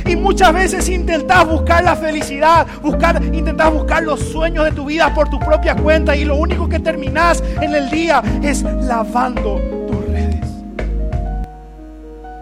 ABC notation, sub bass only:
X:1
M:4/4
L:1/8
Q:"Swing 16ths" 1/4=84
K:Ab
V:1 name="Sub bass" clef=bass
A,,,2 B,,, z E,, z3 | B,,,2 B,,, z F,,, z =A,,, B,,, | D,,2 E,, z A,,, z2 A,,,- | A,,, z A,,, z E,, z A,,, G,,, |]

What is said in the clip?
Y muchas veces intentás buscar la felicidad, buscar, intentás buscar los sueños de tu vida por tu propia cuenta y lo único que terminás en el día es lavando tus redes.